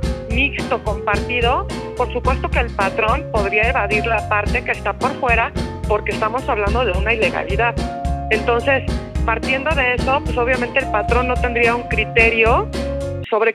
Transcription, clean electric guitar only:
X:1
M:4/4
L:1/16
Q:1/4=109
K:Db
V:1 name="Clean electric guitar"
z4 [EGc] z6 z [E=Ac] z3 | z4 [DFc] z6 z [DFc] z3 | z4 [EGc] z6 z [E=Ac] z3 | z4 [FAc] z6 z [FAc] z3 |
z4 [EGc] z6 z [E=Ac] z3 | z4 [DFc] z6 z [DFc] z3 |]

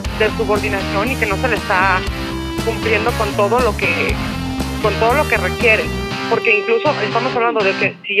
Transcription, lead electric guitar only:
X:1
M:4/4
L:1/8
Q:1/4=119
K:Fm
V:1 name="Lead electric guitar"
A, C2 E E2 z G | =E2 E2 z4 | A, C2 E G4- | G6 z2 |]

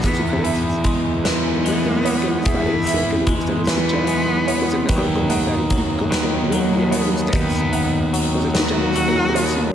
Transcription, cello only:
X:1
M:6/8
L:1/8
Q:3/8=49
K:E
V:1 name="Cello"
B,2 z B,3 | E2 z B,3 | F,2 z F,3 | B,2 z F3 |]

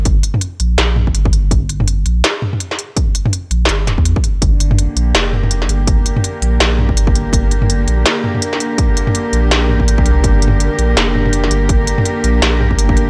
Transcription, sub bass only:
X:1
M:4/4
L:1/16
Q:"Swing 16ths" 1/4=165
K:Gm
V:1 name="Sub bass" clef=bass
G,,,2 z4 B,,,2 B,,,3 G,,,4- G,,,- | G,,,6 B,,,2 z8 | z6 B,,,2 G,,,2 D,,, =E,,2 z3 | G,,,4- G,,, z B,,,2 F,,,6 G,,,2- |
G,,,2 z4 B,,,2 B,,,3 G,,,4- G,,,- | G,,,6 B,,,2 z8 | z6 B,,,4 A,,,4 C,,2 | G,,,4- G,,, z B,,,2 F,,,6 G,,,2- |
G,,,2 z4 B,,,2 B,,,3 G,,,4- G,,, |]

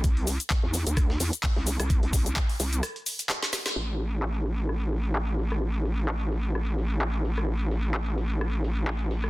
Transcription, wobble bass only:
X:1
M:4/4
L:1/16
Q:"Swing 16ths" 1/4=129
K:Am
V:1 name="Wobble bass" clef=bass
C,,3 z2 E,,2 D,,3 E,, z2 C,,2 C,,- | C,, C,,3 z2 C,,2 z8 | A,,,16- | A,,,16- |
A,,,16 |]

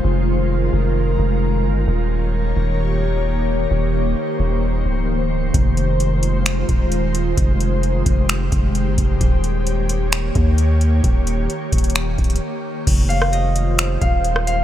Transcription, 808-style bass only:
X:1
M:4/4
L:1/16
Q:1/4=131
K:Fm
V:1 name="808-style bass" clef=bass
F,,,6 F,,,4 F,,,4 G,,,2 | E,,,6 E,,,8- E,,,2 | E,,,4 z2 E,,,4 D,,,6 | F,,,8- F,,,2 E,,,6 |
F,,,6 F,,,4 F,,,3 G,,, F,,,2 | E,,,8- E,,,2 E,,6 | E,,,4 z2 E,,,4 D,,,2 z4 | F,,,8- F,,,2 E,,,6 |]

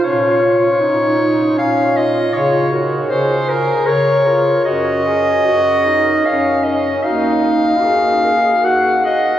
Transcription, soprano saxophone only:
X:1
M:3/4
L:1/8
Q:1/4=77
K:Bbm
V:1 name="Soprano saxophone"
d4 f e | d z c B d2 | e4 f e | f4 g e |]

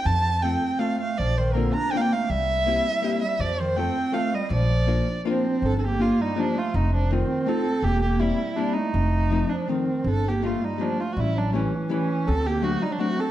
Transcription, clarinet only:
X:1
M:3/4
L:1/16
Q:1/4=162
K:Bb
V:1 name="Clarinet"
z4 C4 A,2 A,2 | F,2 E,2 D,2 D2 B,/2 A,/2 B, A,2 | G,8- G,2 G,2 | F,2 E,2 C4 A,2 G,2 |
F,8 F,4 | [K:Gm] D3/2 C/2 B,2 B,2 G,2 F,2 A,2 | A,2 F,2 E,4 C4 | B,2 B,2 G,4 G,2 A,2- |
A,6 F,2 E,4 | D2 B,2 A,2 G,2 F,2 A,3/2 A,/2 | G,2 ^F,2 =E,4 E,4 | C2 B,2 A,2 G, ^F, A,2 C2 |]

